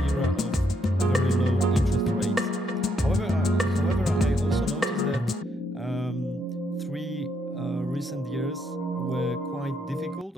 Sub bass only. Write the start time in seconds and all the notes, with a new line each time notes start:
Already playing: C#2
0.23 F2
0.54 F#2
0.84 F#2
2.99 F#2
3.29 F#2
4.52 A#2
5.13 A#2